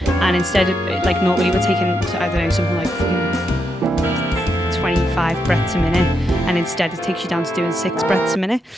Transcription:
0.04 0.54 E2 medium
0.04 0.41 G2 medium
0.04 0.42 F3 medium
0.04 0.35 B3 medium
0.04 0.42 B3 medium
0.04 0.52 B3 medium
0.04 0.36 C#4 soft
0.04 0.35 D4 soft
0.04 0.36 F4 soft
0.04 0.36 G4 medium
0.04 hi-hat pedal medium
0.04 ride medium
0.08 0.42 C#4 medium
0.08 0.53 F4 medium
0.08 0.53 G4 medium
0.08 0.53 C#5 medium
0.40 ride soft
0.54 1.03 F#2 medium
0.54 0.90 F#3 soft
0.54 0.90 A#3 soft
0.54 0.87 A#3 medium
0.54 0.91 F4 medium
0.54 0.87 F4 medium
0.54 0.87 G#4 medium
0.54 0.91 G#4 medium
0.54 0.87 C#5 loud
0.54 ride medium
0.89 1.38 C#4 loud
0.89 1.38 G#4 loud
0.89 1.38 A#4 medium
0.89 1.37 F5 loud
1.03 1.52 F2 medium
1.03 1.39 F#3 medium
1.03 1.39 A#3 medium
1.03 1.40 F4 medium
1.03 1.40 G#4 medium
1.03 hi-hat pedal medium
1.03 ride medium
1.36 1.51 F#3 medium
1.36 1.51 A#3 medium
1.36 1.51 C#4 medium
1.36 1.53 C#4 medium
1.36 1.51 F4 medium
1.36 1.52 G#4 medium
1.36 1.53 G#4 medium
1.36 1.52 A#4 medium
1.36 1.52 F5 medium
1.36 snare medium
1.36 ride soft
1.52 2.01 G#2 medium
1.52 1.88 F#3 soft
1.52 1.88 A#3 soft
1.52 1.96 C#4 medium
1.52 1.89 F4 soft
1.52 1.96 G#4 medium
1.52 1.89 G#4 medium
1.52 1.95 A#4 medium
1.52 1.96 F5 loud
1.52 ride medium
2.00 2.50 F#2 medium
2.00 2.37 F#3 medium
2.00 2.37 A#3 medium
2.00 2.37 F4 medium
2.00 2.38 G#4 medium
2.00 2.03 D5 medium
2.00 hi-hat pedal medium
2.00 ride medium
2.04 2.37 C4 medium
2.04 2.37 F4 medium
2.04 2.37 G#4 medium
2.04 2.37 D#5 medium
2.36 2.83 A#3 medium
2.36 2.83 F4 medium
2.36 2.83 G4 medium
2.36 2.83 D5 medium
2.36 kick medium
2.50 2.86 G2 medium
2.50 2.82 G2 medium
2.50 2.86 F3 medium
2.50 2.87 A#3 medium
2.50 2.87 D4 medium
2.50 ride medium
2.84 3.85 A#4 medium
2.84 muted upright bass stroke soft
2.84 snare medium
2.84 ride medium
2.88 3.85 G3 medium
2.88 3.85 D4 medium
2.88 3.51 F4 medium
2.99 3.48 F2 medium
2.99 3.35 G2 medium
2.99 3.35 F3 medium
2.99 3.31 G3 medium
2.99 3.35 A#3 medium
2.99 3.31 A#3 medium
2.99 3.36 D4 medium
2.99 3.31 D4 medium
2.99 3.32 F4 medium
2.99 3.31 A4 medium
2.99 hi-hat pedal medium
3.33 snare medium
3.33 ride soft
3.48 3.97 C2 medium
3.48 3.84 C3 medium
3.48 3.84 G3 medium
3.48 3.85 A#3 medium
3.48 3.85 E4 medium
3.48 ride medium
3.82 4.44 E3 medium
3.82 4.44 A#3 medium
3.82 4.44 C4 medium
3.82 4.45 D4 medium
3.82 4.45 E4 medium
3.97 4.46 E2 medium
3.97 4.33 C3 medium
3.97 4.34 G3 medium
3.97 4.34 A#3 medium
3.97 4.31 C4 medium
3.97 4.34 E4 medium
3.97 hi-hat pedal medium
3.97 ride medium
4.01 4.32 G3 medium
4.01 4.32 E4 medium
4.01 4.32 A#4 loud
4.31 kick medium
4.31 ride soft
4.36 5.28 F3 loud
4.36 5.28 C4 loud
4.36 5.28 E4 loud
4.36 5.28 A4 loud
4.46 4.83 F2 medium
4.46 4.63 F2 medium
4.46 4.83 E3 medium
4.46 4.84 A3 medium
4.46 4.84 C4 medium
4.46 ride medium
4.63 4.78 E2 medium
4.79 4.95 C2 medium
4.94 5.44 C2 medium
4.94 5.31 F2 medium
4.94 5.31 E3 medium
4.94 5.32 A3 medium
4.94 5.32 C4 medium
4.94 hi-hat pedal soft
4.94 ride medium
5.29 5.47 E3 medium
5.29 5.47 G4 medium
5.29 ride soft
5.34 5.47 A3 medium
5.34 5.47 C4 medium
5.44 5.62 A1 medium
5.44 5.80 F2 soft
5.44 5.81 E3 medium
5.44 5.81 A3 medium
5.44 5.82 C4 medium
5.44 ride medium
5.49 5.93 F3 medium
5.49 5.93 C4 medium
5.49 5.93 E4 medium
5.49 5.93 G4 loud
5.62 5.78 F1 medium
5.78 5.94 E1 medium
5.78 kick soft
5.93 6.43 E1 medium
5.93 6.30 F2 medium
5.93 6.30 E3 medium
5.93 6.12 F3 medium
5.93 6.30 A3 medium
5.93 6.30 C4 medium
5.93 6.12 C4 medium
5.93 6.12 E4 medium
5.93 6.11 A4 loud
5.93 hi-hat pedal medium
5.93 ride medium
6.28 6.42 F3 medium
6.28 6.91 F3 medium
6.28 6.43 A3 medium
6.28 6.43 C4 medium
6.28 6.91 C4 medium
6.28 6.43 E4 medium
6.28 6.90 E4 medium
6.28 6.43 G4 medium
6.28 kick medium
6.28 crash medium
6.32 6.91 G4 loud
6.95 7.28 E3 medium
6.95 7.27 A3 medium
6.95 7.27 C4 medium
6.95 7.29 F4 medium
7.27 8.22 A2 medium
7.27 7.90 C3 medium
7.27 8.22 F3 medium
7.27 8.22 A3 medium
7.27 8.22 C4 medium
7.27 8.22 E4 medium
7.92 8.35 C3 medium
7.92 8.35 E3 medium
7.92 8.35 A#3 medium
7.92 8.35 A#4 loud
7.96 8.35 C4 medium
7.96 8.35 E4 medium

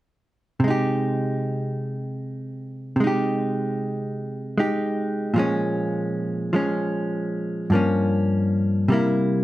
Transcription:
0.60 2.95 C3 soft
0.64 2.99 G#3 soft
0.64 3.01 D#4 soft
0.70 3.03 G4 soft
2.96 5.33 C3 soft
3.00 4.56 G#3 soft
3.00 4.58 D#4 soft
3.07 4.59 G4 soft
4.58 5.35 G#3 soft
4.58 5.36 D#4 soft
4.58 5.36 G4 soft
5.34 7.70 A#2 soft
5.34 6.52 F3 soft
5.34 6.53 G#3 soft
5.39 6.55 C#4 medium
6.53 7.71 F3 soft
6.53 7.72 G#3 soft
6.53 7.72 C#4 soft
7.70 8.88 G2 soft
7.70 8.89 F3 soft
7.70 8.90 A#3 soft
7.75 8.91 C#4 soft
8.88 9.44 C3 soft
8.88 9.44 G3 soft
8.88 9.44 A#3 medium
8.93 9.44 E4 soft

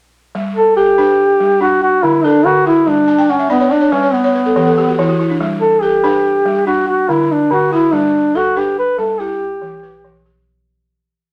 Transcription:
0.35 0.77 G3 medium
0.56 0.75 A4 medium
0.76 1.57 G4 medium
0.76 1.40 A4 medium
0.98 1.40 D4 medium
0.98 1.61 B4 medium
1.40 1.61 G3 medium
1.61 2.24 D4 medium
1.61 1.81 F#4 medium
1.82 2.04 F#4 medium
2.03 2.45 D3 medium
2.03 2.26 E4 medium
2.24 2.47 D4 medium
2.24 2.87 A4 medium
2.45 2.87 D3 medium
2.45 2.66 F#4 medium
2.66 2.90 E4 medium
2.66 3.08 F#4 medium
2.87 3.29 G3 medium
2.87 3.32 D4 medium
3.08 3.27 A5 medium
3.18 3.38 G5 medium
3.29 3.50 C#4 medium
3.29 3.49 F#5 medium
3.40 3.59 E5 medium
3.50 3.73 B3 medium
3.50 3.92 D4 medium
3.50 3.69 D5 medium
3.60 3.80 C#5 medium
3.71 3.94 D4 medium
3.71 3.91 D5 medium
3.81 4.01 C#5 medium
3.92 4.13 G3 medium
3.92 4.15 C#4 medium
3.92 4.12 B4 medium
4.03 4.22 C#5 medium
4.13 5.18 B3 medium
4.13 4.33 B4 medium
4.24 4.43 C#5 medium
4.35 4.54 B4 medium
4.46 4.65 A4 medium
4.56 4.97 E3 medium
4.56 4.75 G4 medium
4.67 4.86 A4 medium
4.78 4.97 G4 medium
4.88 5.07 F#4 medium
4.99 5.40 E3 medium
4.99 5.18 E4 medium
5.09 5.28 F#4 medium
5.19 5.38 E4 medium
5.30 5.49 D4 medium
5.41 5.82 G3 medium
5.61 5.84 A4 medium
5.82 6.66 G4 medium
5.82 6.45 A4 medium
6.04 6.45 D4 medium
6.04 6.66 B4 medium
6.45 6.66 G3 medium
6.66 7.29 D4 medium
6.66 6.86 F#4 medium
6.88 7.12 F#4 medium
7.09 7.50 D3 medium
7.09 7.33 E4 medium
7.32 7.51 D4 medium
7.51 7.93 D3 medium
7.51 7.71 F#4 medium
7.72 7.95 E4 medium
7.72 8.14 F#4 medium
7.93 8.35 G3 medium
7.93 8.38 D4 medium
8.35 8.59 F#4 medium
8.35 8.98 A4 medium
8.56 8.98 D4 medium
8.56 8.77 G4 medium
8.56 9.20 B4 medium
8.79 8.98 B4 medium
8.98 9.19 G3 medium
8.98 9.22 A4 medium
9.20 9.83 E4 medium
9.20 10.26 G4 medium
9.62 10.03 E3 medium
9.83 10.46 B4 medium
10.05 10.46 E3 medium
10.26 10.68 G4 medium

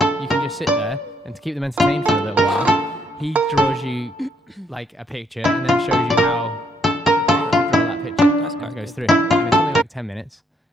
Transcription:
0.00 1.38 E4 medium
0.00 0.36 A4 medium
0.00 0.29 A4 medium
0.30 2.14 A#4 medium
0.30 0.65 A#4 medium
0.67 2.27 D5 medium
0.67 1.11 D5 medium
1.11 1.30 A#4 medium
1.78 2.05 F4 medium
1.78 3.99 F4 loud
2.06 2.34 A4 medium
2.06 2.44 A4 loud
2.37 2.65 A#4 medium
2.37 2.74 A#4 medium
2.48 2.58 F3 soft
2.48 2.55 A3 soft
2.55 2.68 A#3 soft
2.55 2.60 D4 soft
2.61 2.65 E4 medium
2.65 2.78 F4 medium
2.65 3.31 A4 medium
2.65 3.57 A4 loud
3.36 3.56 A#4 medium
3.57 5.48 A4 medium
3.57 4.94 A4 medium
5.44 5.67 E4 medium
5.44 5.75 E4 medium
5.69 7.52 F4 medium
5.69 5.91 F4 medium
5.91 6.14 A4 medium
5.91 6.24 A4 medium
6.10 7.70 D5 medium
6.17 7.04 A#4 medium
6.17 6.90 A#4 medium
6.84 7.12 A4 loud
7.06 7.35 A#4 loud
7.06 7.28 A#4 medium
7.28 7.71 A4 medium
7.28 9.19 A4 loud
7.53 7.79 F4 medium
7.73 9.08 E4 medium
7.73 8.17 E4 medium
8.19 9.82 D4 medium
8.19 8.84 D4 medium
9.09 9.37 E4 loud
9.09 9.31 E4 medium
9.31 9.82 F4 medium
9.31 9.53 F4 medium
9.52 9.81 A4 loud
9.52 9.74 A4 medium
9.75 9.82 A#4 medium

